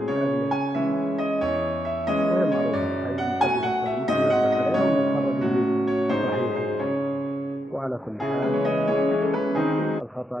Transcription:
0.08 C#3 C#5
0.51 G#5
0.74 E3 G#3 C#4 E5
1.18 D#5
1.41 E2 C#5
1.85 E5
2.07 E3 G#3 C#4 D#5
2.52 C#5
2.73 F#2 D5
3.18 F#5
3.41 A3 F#4 G#5
3.63 F#5
3.86 E5
4.08 G#2 G#3 C4 F#4 D#5
4.30 F#5
4.52 D#5
4.74 C#3 G#3 C#4 E4 C#5
5.41 A2 F#3 C#4 F#4
5.87 C#5
6.09 G#2 F#3 D#4 G#4 C5
6.32 G#4
6.56 C5
6.79 C#3 C#4 G#4 C#5
8.20 C#3 C#4 E4 G#4
8.42 E3 G#3 C#4 B4
8.54 C#5
8.65 E3 G#3 C#4 D#5
8.87 E3 G#3 C#4 E4 G#4 C#5
9.11 E3 G#3 C#4
9.21 A4
9.33 E3 G#3 C#4 B4
9.55 D#3 C4 D#4 G#4
9.78 F#3 G#3 C4

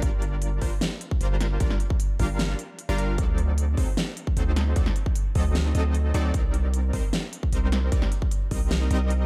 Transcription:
0.02 G1 G3 D4 F4 A#4 D5, kick, closed hi-hat
0.22 closed hi-hat
0.42 closed hi-hat
0.61 G1 G3 D4 F4 A#4 C5, kick, open hi-hat
0.81 snare, closed hi-hat
1.01 closed hi-hat
1.11 kick
1.21 G1 G3 D4 F4 A#4 C5, closed hi-hat
1.41 snare, closed hi-hat
1.60 G1 G3 D4 F4 A#4 D5, kick, closed hi-hat
1.70 snare
1.80 closed hi-hat
1.90 kick
2.00 closed hi-hat
2.19 G1 G3 D4 F4 A#4 F5, kick, open hi-hat
2.39 snare, closed hi-hat
2.59 closed hi-hat
2.79 closed hi-hat
2.89 G1 G3 D4 F4 A#4 F5
2.98 closed hi-hat
3.18 D2 F#3 C4 D#4 A4 D5, kick, closed hi-hat
3.38 closed hi-hat
3.58 closed hi-hat
3.77 D2 F#3 C4 D#4 A4 C5, kick, open hi-hat
3.97 snare, closed hi-hat
4.17 closed hi-hat
4.27 kick
4.37 D2 F#3 C4 D#4 A4 C5, closed hi-hat
4.56 snare, closed hi-hat
4.76 D2 F#3 C4 D#4 A4 D5, kick, closed hi-hat
4.86 snare
4.96 closed hi-hat
5.06 kick
5.15 closed hi-hat
5.35 D2 F#3 C4 D#4 A4 D#5, kick, open hi-hat
5.55 snare, closed hi-hat
5.75 D2 F#3 C4 D#4 A4 D#5, closed hi-hat
5.95 closed hi-hat
6.14 D2 F#3 C4 D#4 A4 D5, closed hi-hat
6.34 C2 C4 D#4 A#4 D5, kick, closed hi-hat
6.54 closed hi-hat
6.74 closed hi-hat
6.93 C2 G3 C4 D#4 A#4 C5, kick, open hi-hat
7.13 snare, closed hi-hat
7.33 closed hi-hat
7.43 kick
7.53 C2 G3 C4 D#4 A#4 C5, closed hi-hat
7.72 snare, closed hi-hat
7.92 C2 G3 C4 D#4 A#4 D5, kick, closed hi-hat
8.02 snare
8.12 closed hi-hat
8.22 kick
8.31 closed hi-hat
8.51 C2 G3 C4 D#4 A#4 D#5, kick, open hi-hat
8.71 snare, closed hi-hat
8.91 C2 G3 C4 D#4 A#4 D#5, closed hi-hat
9.10 closed hi-hat

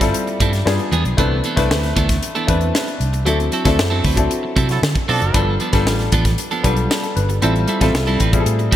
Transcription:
Already playing: G1 A4
0.00 G3 C4 E4 F4 A4, muted clean electric guitar stroke, kick, snare, closed hi-hat
0.14 muted clean electric guitar stroke, closed hi-hat
0.27 muted clean electric guitar stroke, closed hi-hat
0.40 G2 G3 C4 E4 A4, kick, closed hi-hat
0.53 muted clean electric guitar stroke, snare, closed hi-hat
0.65 G2 G3 B3 D4 F4 G#4, snare
0.79 muted clean electric guitar stroke, closed hi-hat
0.92 E2 F3 B3 D4 G#4, closed hi-hat
1.05 B1, muted clean electric guitar stroke, closed hi-hat
1.17 C2 E3 A3 B3 C4 D4 E4 A4 B4, kick, closed hi-hat
1.44 E3 B3 D4 A4, closed hi-hat
1.56 C2 E3 A3 B3 C4 D4 E4 A4 B4, kick, snare, closed hi-hat
1.70 D2, muted clean electric guitar stroke, snare
1.83 muted clean electric guitar stroke, snare, closed hi-hat
1.96 D2 E3 B3 D4 A4, kick, closed hi-hat
2.09 muted clean electric guitar stroke, kick, snare, closed hi-hat
2.23 muted clean electric guitar stroke, closed hi-hat
2.35 E3 B3 D4 A4, closed hi-hat
2.47 E2 E3 A3 B3 C4 D4 E4 B4, kick, closed hi-hat
2.61 muted clean electric guitar stroke, closed hi-hat
2.74 muted clean electric guitar stroke, snare
2.87 muted clean electric guitar stroke, closed hi-hat
3.00 C2, closed hi-hat
3.13 muted clean electric guitar stroke, closed hi-hat
3.25 D2 F#3 C4 D4 E4 A4, closed hi-hat
3.39 muted clean electric guitar stroke, closed hi-hat
3.52 F#3 C4 E4 A4, closed hi-hat
3.64 D2 F#3 C4 D4 E4 A4, kick, snare, closed hi-hat
3.78 F#2, muted clean electric guitar stroke, snare
3.90 F#3 C4 E4 A4
4.04 D2 F#3 C4 E4 B4, kick, open hi-hat
4.16 F#3 C4 D4 E4 A4, muted clean electric guitar stroke, kick, closed hi-hat
4.30 muted clean electric guitar stroke, closed hi-hat
4.43 muted clean electric guitar stroke
4.56 C3 F#3 C4 E4 A4, kick, closed hi-hat
4.69 F#3 E4 A4, muted clean electric guitar stroke, snare, closed hi-hat
4.83 D3, snare
4.95 muted clean electric guitar stroke, kick, closed hi-hat
5.08 B2 F3 F#3 C4 D4 E4 A4, open hi-hat
5.22 F#1, muted clean electric guitar stroke, closed hi-hat
5.33 G1 F3 G3 B3 D4 F4 A4, kick, closed hi-hat
5.60 F3 B3 D4 A4, closed hi-hat
5.72 G1 F3 G3 B3 D4 F4 A4, kick, snare, closed hi-hat
5.86 A1, muted clean electric guitar stroke, snare
5.99 muted clean electric guitar stroke, snare, closed hi-hat
6.12 A1 F3 B3 D4 A4, kick, closed hi-hat
6.25 muted clean electric guitar stroke, kick, snare, closed hi-hat
6.38 muted clean electric guitar stroke, closed hi-hat
6.51 F3 B3 D4 A4, closed hi-hat
6.63 B1 F3 G3 B3 D4 F4 A4 B4, kick, closed hi-hat
6.76 muted clean electric guitar stroke, closed hi-hat
6.90 muted clean electric guitar stroke, snare
7.03 A4, muted clean electric guitar stroke, closed hi-hat
7.16 G1 D4 B4, closed hi-hat
7.29 A4, muted clean electric guitar stroke, closed hi-hat
7.42 A1 G3 C4 E4 F4 A4, closed hi-hat
7.55 muted clean electric guitar stroke, closed hi-hat
7.68 G3 C4 E4 A4, closed hi-hat
7.80 A1 G3 C4 E4 F4 A4, kick, snare, closed hi-hat
7.93 C2, muted clean electric guitar stroke, snare
8.07 G3 C4 E4 A4, closed hi-hat
8.20 A1 G3 C4 E4 B4, kick, closed hi-hat
8.32 G3 C4 E4 F4 G#4, muted clean electric guitar stroke, kick, closed hi-hat
8.40 A4
8.46 A2, muted clean electric guitar stroke, closed hi-hat
8.59 muted clean electric guitar stroke, closed hi-hat
8.71 G3 C4, kick, closed hi-hat

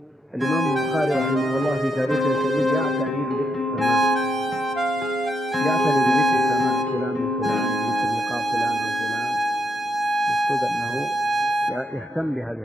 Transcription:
0.40 C4 G#5
0.65 G4
0.75 G5
1.10 C4 F5
1.35 D#5
1.62 G#4
2.08 C4 C5
2.35 G#4
2.58 C4
2.82 G4
3.06 C4
3.30 G#4
3.54 C4
3.78 C4 G#5
4.02 G#4
4.15 G5
4.52 C4
4.76 F5
5.01 G#4
5.26 G5
5.51 C4 G#5
5.79 G#4
6.06 C4
6.32 G4
6.60 C4
6.87 G#4
7.15 C4
7.42 G#3 G#5
7.49 C4 D#4
7.57 G#4

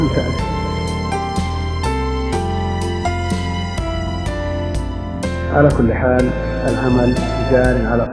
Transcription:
Already playing: E1 D3 E3 G3 A#3 C4 D4 E4 G4 A#4 C5 E5 C6
0.39 E1 E3 G3 C4 G4 A4 A#4 A5, kick, closed hi-hat
0.88 closed hi-hat
1.12 G4 G5
1.36 E1 G3 C4 G4 A#4, snare, closed hi-hat
1.83 C2 C4 G4 A4 A#4 A5, closed hi-hat
2.31 F1 F3 G3 A3 C4 F4 G4 A4 G5 B5, closed hi-hat
2.81 C4 F4 A4, closed hi-hat
3.05 F1 F4 F5
3.29 G3 C4 F4 A4, snare, closed hi-hat
3.78 F1 E4 E5, kick, closed hi-hat
4.26 F1 F3 G3 C4 D4 F4 A4 D5, kick, closed hi-hat
4.75 kick, closed hi-hat
5.23 E1 G3 C4 F4 A4 C5, snare, closed hi-hat
5.70 E1, kick, closed hi-hat
6.19 A1 A2 E3 A3 C4 E4 A4 C5 A5, kick, closed hi-hat
6.68 A3 C4 E4 A4, closed hi-hat
6.91 A1
7.16 A3 C4 E4 A4 E5, snare, closed hi-hat
7.22 F5
7.29 E4 E5
7.64 A3 C4 E4 A4, kick, closed hi-hat

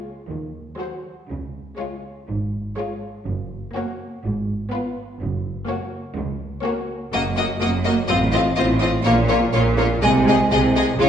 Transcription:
Already playing: G#3 F4 C#5
0.30 D#2 D#3
0.79 F#3 F#4 C5
1.29 C#2 C#3
1.78 G#3 F4 C#5
2.28 G#1 G#2
2.77 G#3 F4 C#5
3.26 F#1 F#2
3.75 A#3 F#4 C#5
4.24 G#1 G#2
4.72 B3 F4 B4
5.20 F#1 F#2
5.68 A#3 F#4 C#5
6.16 C#2
6.64 A#3 F#4 C#5
7.13 F#1 F#2 A#3 F#4 D#5
7.37 A#3 F#4 D#5
7.60 F#1 F#2 A#3 F#4 D#5
7.85 A#3 F#4 D#5
8.08 A1 A2 C4 F4 D#5
8.32 C4 F4 D#5
8.56 A1 A2 C4 F4 D#5
8.80 C4 F4 D#5
9.04 A#1 A#2 A#3 F4 C#5
9.29 A#3 F4 C#5
9.54 A#1 A#2 A#3 F4 C#5
9.77 A#3 F4 C#5
10.02 C2 C3 G#3 G#4 D#5
10.27 G#3 G#4 D#5
10.51 C2 C3 G#3 G#4 D#5
10.76 G#3 G#4 D#5
10.99 C#2 C#3 G#3 F4 C#5

